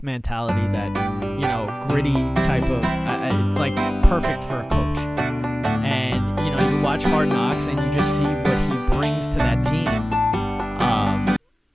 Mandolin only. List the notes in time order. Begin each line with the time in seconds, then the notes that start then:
0.95 B3 G4 D5 G5
1.42 B3 G4 D5 G5
2.36 C4 E4 C5 G5
2.83 C4 E4 C5 G5
3.76 C4 E4 C5 G5
4.23 C4 E4 C5 G5
5.17 A3 F#4 D5 F#5
5.63 A3 F#4 D5 F#5
6.57 B3 G4 D5 G5
7.04 B3 G4 D5 G5
7.98 B3 G4 D5 G5
8.45 B3 G4 D5 G5
9.39 A3 F#4 D5 F#5
9.86 A3 F#4 D5 F#5
10.80 B3 G4 D5 G5
11.27 B3 G4 D5 G5